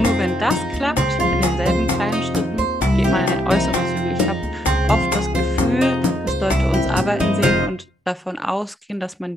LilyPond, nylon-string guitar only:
\new Staff \with { instrumentName = "Nylon-string guitar" } { \time 4/4 \key f \minor \tempo 4 = 130 <c ees aes c' f'>4 <ees aes c' f'>4 r8 <f aes c' f'>8 <f aes c' f'>8 <f aes c' f'>8 | <c ees aes c' f'>4 <ees aes c' f'>4 r8 <e bes c' e'>8 <e bes c' e'>8 <e bes c' e'>8 | <c ees aes c' f'>4 <ees aes c' f'>4 r8 <f aes c' f'>8 <f aes c' f'>8 <f aes c' f'>8 | <c ees aes c' f'>4 <ees aes c' f'>4 r8 <e bes c' e'>8 <e bes c' e'>8 <e bes c' e'>8 |
<f, c ees aes c' f'>8 r2. r8 | }